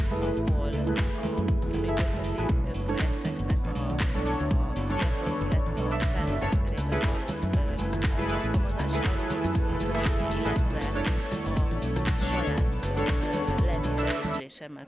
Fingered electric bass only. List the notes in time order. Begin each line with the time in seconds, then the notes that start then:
Already playing: F#1
0.37 A1
0.47 F#1
0.73 C#2
0.98 F#1
1.38 F#2
1.63 E1
1.74 F#1
2.38 A1
2.49 B1
2.74 F#1
2.99 B1
3.39 F#1
3.64 A1
3.75 B1
4.40 D2
4.51 B1
4.76 F#1
5.01 B1
5.41 F#1
5.66 A1
5.77 B1
6.16 D2
6.27 F#1
6.42 F#1
6.52 F#1
6.78 C#2
7.03 F#1
7.42 F#2
7.68 E1
7.79 F#1
8.43 A1
8.79 C#2
9.05 F#1
9.44 F#2
9.69 E1
9.80 F#1
10.45 A1
10.56 B1
10.81 F#1
11.06 B1
11.46 F#1
11.71 A1
11.82 B1
12.47 D2
12.58 B1
12.83 F#1
13.08 B1
13.48 F#1
13.73 A1
13.84 B1